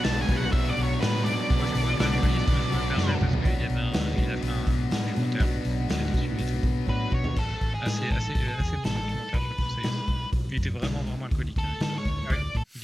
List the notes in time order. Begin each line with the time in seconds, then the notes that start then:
Already playing: B2 F#3 B3
0.04 B1 B2 F#3 B3 D4 A5, snare, open hi-hat
0.21 G#5
0.27 B1 B2 F#3 B3 D4, kick, open hi-hat
0.37 F#5
0.52 B1 B2 F#3 B3 D4 E5, kick, open hi-hat
0.69 D5
0.76 B1 F#3 B3 D4, open hi-hat
0.83 C#5
1.01 A2 B2 F#3 B3 D4 B4, snare, open hi-hat
1.25 F#3 B3 D4 D5, open hi-hat
1.49 B1 B2 F#3 B3 D4, kick, open hi-hat
1.54 B3
1.74 B1 F#3 B3 D4, snare, open hi-hat
1.97 B1 B2 F#3 B3 D4, snare, open hi-hat
2.22 B1 B2 F#3 B3 D4, kick, open hi-hat
2.46 B1 B2 F#3 B3 D4, kick, open hi-hat
2.71 B1 F#3 B3 D4, open hi-hat
2.96 F#2 B2 F#3 B3 D4, snare
3.09 high tom
3.20 B1 F#3 B3 D4, mid tom
3.33 floor tom
3.44 B1 B2 F#3 B3 D4 F#4, kick, open hi-hat
3.70 B1, open hi-hat
3.92 D2 B2 F#3 B3 D4 F#4, snare, open hi-hat
4.16 B1 B3 D4 F#4, kick, open hi-hat
4.41 B1 B2 F#3 B3, open hi-hat
4.67 B1, kick, open hi-hat
4.89 A2 F#3 B3 D4 F#4, snare, open hi-hat
5.14 B2 B3 D4 F#4, open hi-hat
5.38 B1 B2 F#3 B3, kick, open hi-hat
5.42 D4 F#4
5.65 B1, open hi-hat
5.87 D2 B2 F#3 B3 D4 F#4, snare, open hi-hat
6.13 B1 B3 D4 F#4, kick, open hi-hat
6.36 B1 B2 F#3 B3, open hi-hat
6.63 B1, kick, open hi-hat
6.85 A2 F#3 B3 D4 F#4 B4, kick
7.10 B2 B3 D4 F#4, kick
7.14 C#5
7.24 floor tom
7.36 A1 A4, kick, crash
7.61 A1, kick, open hi-hat
7.74 G#4
7.85 A2, snare, open hi-hat
8.11 A1 A4, kick, open hi-hat
8.35 A1, kick, open hi-hat
8.48 G#4
8.60 E2, kick, open hi-hat
8.84 A1 A4, snare, open hi-hat
8.96 A4
9.09 open hi-hat
9.34 B1 B4, kick, open hi-hat
9.58 B1, kick, snare, open hi-hat
9.83 B2, snare, open hi-hat
10.08 B1, kick, open hi-hat
10.33 B1, kick, open hi-hat
10.57 F#2, kick, open hi-hat
10.82 B1, snare, open hi-hat
11.07 open hi-hat
11.31 D2, kick, open hi-hat
11.56 D2 A4, kick, open hi-hat
11.80 D3 A4, snare, open hi-hat
11.98 C#5
12.05 D2, kick, open hi-hat
12.30 D2 D5, kick, open hi-hat
12.55 A2 A4, kick, open hi-hat